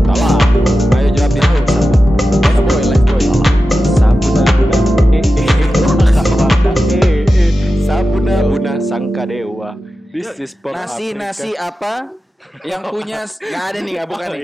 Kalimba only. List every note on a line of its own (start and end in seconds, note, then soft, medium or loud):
0.29 0.41 G3 loud
0.41 0.53 F3 medium
0.55 0.65 G4 loud
0.66 0.74 G3 loud
0.80 0.91 A#3 medium
0.92 1.04 G3 loud
1.17 1.29 D4 medium
1.30 1.37 D3 medium
1.42 1.55 F3 medium
1.68 1.75 G3 loud
1.81 1.93 A#3 medium
1.93 2.06 G3 medium
2.32 2.44 G3 loud
2.44 2.56 F3 medium
2.58 2.69 G4 loud
2.70 2.77 G3 loud
2.83 2.95 A#3 medium
2.95 3.07 G3 loud
3.21 3.33 D4 medium
3.34 3.41 D3 medium
3.46 3.58 F3 medium
3.71 3.79 G3 loud
3.85 3.96 A3 medium
3.97 4.09 G3 medium
4.36 4.47 G3 loud
4.48 4.60 F3 medium
4.61 4.72 G4 loud
4.73 4.81 G3 loud
4.87 4.98 A3 medium
4.98 5.11 G3 loud
5.24 5.36 D4 medium
5.38 5.44 D3 medium
5.50 5.62 F3 medium
5.75 5.82 G3 loud
5.89 6.00 A3 medium
6.01 6.13 G3 medium
6.39 6.51 G3 loud
6.51 6.63 F3 medium
6.65 6.75 G4 loud
6.76 6.84 G3 loud
6.90 7.02 A3 medium
7.02 7.17 G3 medium
7.28 7.42 G3 medium